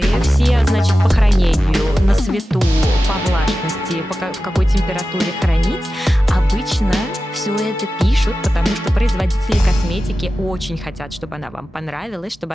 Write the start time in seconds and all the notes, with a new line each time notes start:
Already playing: E1
0.02 snare, clap, closed hi-hat, ride
0.13 A1
0.24 C#2, closed hi-hat, shaker
0.45 closed hi-hat, ride
0.67 F#2, open hi-hat, shaker
0.89 closed hi-hat, ride
1.10 F#1, kick, closed hi-hat, shaker
1.32 closed hi-hat, ride
1.53 F#2, kick, open hi-hat, shaker
1.75 F#1, snare, clap, closed hi-hat, ride
1.97 kick, closed hi-hat
2.08 G#1
2.18 closed hi-hat, high tom, ride
2.29 high tom
2.40 open hi-hat
2.51 mid tom
2.61 F#3 C#4 A4, kick, closed hi-hat, downlifter
2.83 kick, closed hi-hat, shaker
3.04 closed hi-hat
3.26 kick, open hi-hat, shaker
3.48 snare, closed hi-hat
3.69 closed hi-hat, shaker
3.91 closed hi-hat
4.12 open hi-hat, shaker
4.34 E3 B3 G#4, closed hi-hat
4.56 kick, closed hi-hat
4.77 closed hi-hat
4.99 open hi-hat, shaker
5.20 snare, closed hi-hat
5.42 kick, closed hi-hat
5.63 closed hi-hat
5.85 open hi-hat
6.07 D3 A4, kick, closed hi-hat
6.28 kick, closed hi-hat, shaker
6.50 closed hi-hat
6.71 kick, open hi-hat, shaker
6.93 snare, closed hi-hat
7.14 closed hi-hat, shaker
7.36 closed hi-hat
7.58 open hi-hat, shaker
7.79 E3 C#4, closed hi-hat
8.01 kick, closed hi-hat
8.23 closed hi-hat
8.44 kick, open hi-hat, shaker
8.66 snare, closed hi-hat
8.87 kick, closed hi-hat
9.09 closed hi-hat
9.20 kick
9.30 open hi-hat
9.52 F#1 F#3 C#4 A4, kick, crash, impact